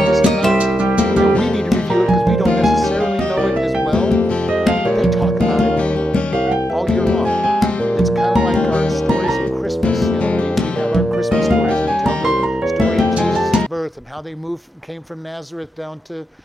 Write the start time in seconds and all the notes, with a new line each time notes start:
Already playing: D#2 A#4 C#5
0.05 G3 A#3 C#4 G4 A#4 C#5, high conga, maracas
0.24 D#3 G3 C#4 G4 A#4 D#5, high conga, maracas
0.42 C2 G3 C#4 G4 C5 E5 G5, high conga, maracas
0.60 muted steel-string acoustic guitar stroke, high conga, maracas
0.79 G3 G4 G5, high conga, maracas
0.97 F2 C3 G3 A#3 E4 G4, high conga, maracas
1.16 G3 A#3 E4 G4 G5, high conga, maracas
1.34 C3 F3 G#3 C4 G4, high conga
1.53 G#3 C4 G4, high conga
1.72 C3 F3 G#3 C4 G4, high conga
1.90 A#2 G#3 C4 G4 A#5, high conga
2.08 G#5, muted steel-string acoustic guitar stroke, high conga, low conga
2.27 C5, high conga, low conga
2.45 D#2 F3 G#3 C#4 F4 F5, high conga
2.63 G#3 C#4 F4 G#5, high conga
2.82 D#3 G3 C#4 G4 G5, high conga
3.00 G3 C#4 G4 F5, high conga
3.19 D#3 G3 C#4 G4 D#5, high conga
3.37 C2 G3 C#4 G4 D5, high conga
3.56 E5, muted steel-string acoustic guitar stroke, high conga
3.75 G5, high conga
3.92 F2 C3 G3 A#3 E4 G4, high conga
4.11 A#3 E4 G4, high conga
4.29 C3 F3 G#3 C4 G4, high conga
4.48 G#3 C4 G4 D#5, high conga
4.66 C3 F3 G#3 C4 G4 F5, high conga
4.85 A#2 G#3 C4 G4 C#5, high conga
5.04 muted steel-string acoustic guitar stroke, high conga, low conga
5.22 high conga, low conga
5.40 D#2 F3 G#3 C#4 F4 F5, high conga
5.59 G#3 C#4 F4 F5, high conga
5.77 D#3 G3 C#4 G4, high conga
5.96 G3 C#4 G4, high conga
6.14 D#3 G3 C#4 G4, high conga
6.32 C2 G3 C#4 G4 F5, high conga
6.47 F#5
6.51 G5, muted steel-string acoustic guitar stroke, high conga
6.70 E2 E5, high conga
6.87 F2 C3 G3 A#3 E4 G4, high conga
7.06 A#3 E4 G4, high conga
7.25 C3 F3 G#3 C4 G4 G#5, high conga
7.43 G#3 C4 G4 G#5, high conga
7.61 C3 F3 G#3 C4 G4, high conga
7.79 A#2 G#3 C4 G4, high conga
7.98 muted steel-string acoustic guitar stroke, high conga, low conga
8.17 G#5, high conga
8.35 D#2 F3 G#3 C#4 F4 A#5, high conga
8.54 G#3 C#4 F4 G5, high conga
8.72 D#3 G3 C#4 G4, high conga
8.90 G3 C#4 G4, high conga
9.09 D#3 G3 C#4 G4 A#5, high conga
9.24 C2 G4 A5
9.28 G3 C#4 A#5, high conga
9.46 muted steel-string acoustic guitar stroke, high conga
9.65 E2, high conga
9.83 F2 C3 G3 A#3 E4 G4, high conga
10.02 A#3 E4 G4, high conga
10.20 C3 F3 G#3 C4 G4, high conga
10.39 G#3 C4 G4, high conga
10.57 C3 F3 G#3 C4 G4, high conga
10.76 A#2 G#3 C4 G4, high conga
10.94 muted steel-string acoustic guitar stroke, high conga, low conga
11.13 D5, high conga
11.31 D#2 F3 G#3 C#4 F4 D#5, high conga
11.50 G#3 C#4 F4 F5, high conga
11.65 D#3 F#5
11.69 G3 C#4 G4 G5, high conga
11.87 G3 C#4 G4 G#5, high conga
12.06 D#3 G3 C#4 G4 A#5, high conga
12.24 C2 G3 C#4 G4 C6, high conga
12.43 A#5, muted steel-string acoustic guitar stroke, high conga
12.61 E2 C#5, high conga
12.79 F2 C3 G3 A#3 E4 G4 E5, high conga
12.98 A#3 E4 G4 G5, high conga
13.13 C3 G5, maracas
13.17 F3 G#3 C4 G4 G#5, high conga
13.35 G#3 C4 G4 A5, high conga, maracas
13.53 C3 F3 G#3 C4 G4 A#5, high conga, maracas